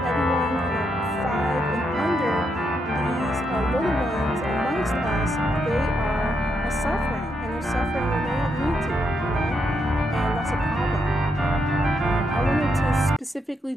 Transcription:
<<
  \new Staff \with { instrumentName = "Pipe organ" } { \time 3/4 \key a \phrygian \tempo 4 = 96 << { e''2 f''8 a''8 | b''4 a''8 g''16 f''16 e''4 | \key g \minor ees''4 c''16 d''16 ees''16 f''16 g''8 f''16 ees''16 | d''2~ d''8 r8 |
g''8. a''16 bes''8. ees''16 f''8. g''16 | fis''8. d''16 fis''8. a''16 bes''4 | f''8 a''16 g''16 f''8 g''16 a''16 bes''16 a''16 g''16 f''16 | } \\ { a'4 g'4 f'4 | d'8. e'16 f'8. b16 c'8. d'16 | ees'8. f'16 g'8. c'16 d'8. ees'16 | d'8 c'16 bes16 a16 g16 a16 bes16 c'8 d'16 ees'16 |
d'8 f'16 ees'16 d'8 f'16 g'16 a'16 g'16 f'16 ees'16 | d'4 c'8 d'16 ees'16 f'8 g'8 | d'8. e'16 f'8. bes16 c'8. d'16 | } >> }
  \new Staff \with { instrumentName = "Pipe organ" } { \clef bass \time 3/4 \key a \phrygian <e, e>8. <f, f>16 <g, g>8. <c, c>16 <d, d>8. <e, e>16 | <g, g>8 <f, f>8 <e, e>8 <d, d>8 <c, c>8 <b,, b,>8 | \key g \minor <c, c>8 <d, d>8 <c, c>8 <bes,, bes,>8 <a,, a,>8 <g,, g,>8 | <d,, d,>2~ <d,, d,>8 r8 |
<bes,, bes,>8 <a,, a,>8 <g,, g,>8 <d,, d,>8 <f,, f,>8 <a,, a,>8 | <fis,, fis,>8 <d,, d,>8 <a,, a,>8 <fis,, fis,>8 <g,, g,>4 | <f,, f,>8 <g,, g,>8 <a,, a,>8 <f,, f,>8 <g,, g,>4 | }
>>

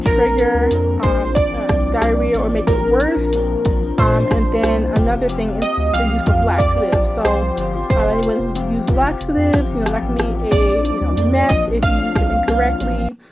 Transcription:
<<
  \new Staff \with { instrumentName = "Synth keys" } { \time 4/4 \key bes \major \tempo 4 = 92 bes'4. c''8 d''2 | bes'2 c''4. r8 | r8 ees''8 f''4 d''4 c''4 | c''4 r2. |
d''4. ees''8 f''2 | }
  \new Staff \with { instrumentName = "Clean electric guitar" } { \time 4/4 \key bes \major <bes, f c' d'>16 <f c' d'>8. <bes, f c' d'>8 <bes, f c' d'>16 <f c' d'>8 <f c' d'>16 <bes, f c' d'>8 <bes, f c' d'>8 <bes, f c' d'>16 <f c' d'>16 | <bes, f c' d'>16 <f c' d'>8. <bes, f c' d'>8 <bes, f c' d'>16 <f c' d'>8 <f c' d'>16 <bes, f c' d'>8 <bes, f c' d'>8 <f c' f' g'>16 <c' f' g'>16 | <f c' f' g'>16 <c' f' g'>8. <f c' f' g'>8 <f c' f' g'>16 <c' f' g'>8 <c' f' g'>16 <f c' f' g'>8 <f c' f' g'>8 <f c' f' g'>16 <c' f' g'>16 | <f c' f' g'>16 <c' f' g'>8. <f c' f' g'>8 <f c' f' g'>16 <c' f' g'>8 <c' f' g'>16 <f c' f' g'>8 <f c' f' g'>8 <f c' f' g'>16 <c' f' g'>16 |
<bes, f c' d'>16 <f c' d'>8. <bes, f c' d'>8 <bes, f c' d'>16 <f c' d'>8 <f c' d'>16 <bes, f c' d'>8 <bes, f c' d'>8 <bes, f c' d'>16 <f c' d'>16 | }
  \new Staff \with { instrumentName = "Analog synth bass" } { \clef bass \time 4/4 \key bes \major bes,,8. d,16 f,8 bes,,4 c,8 c,8 a,,8 | bes,,8. bes,,8. bes,,8 bes,8 bes,,8 c,8 f,,8~ | f,,8. d,16 c,8 f,4 bes,,8 c,8 g,,8 | f,,8. f,,8. f,,8 f,,16 f,16 r16 g,,8 a,,16 a,,8 |
bes,,8. d,16 f,8 bes,,4 c,8 c,8 a,,8 | }
  \new DrumStaff \with { instrumentName = "Drums" } \drummode { \time 4/4 <hh bd>8 hh8 hh8 <hh bd>8 <hh bd>8 <hh bd ss>8 <hh ss>8 hh8 | <hh bd>8 hh8 hh8 <hh bd>8 <hh bd>8 <hh bd ss>8 <hh ss>8 <hh bd>8 | hh8 hh8 hh8 <hh bd>8 <hh bd>8 <hh bd ss>8 <hh ss>8 hh8 | <hh bd>8 hh8 hh8 <hh bd>8 hh8 <hh bd ss>8 <hh ss>8 <hh ss>8 |
<hh bd>8 hh8 hh8 <hh bd>8 <hh bd>8 <hh bd ss>8 <hh ss>8 hh8 | }
>>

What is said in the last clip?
trigger um, uh, diarrhea or make it worse. Um, and then another thing is the use of laxatives. So, um, anyone who's used laxatives, you know, that can be a you know mess if you use them incorrectly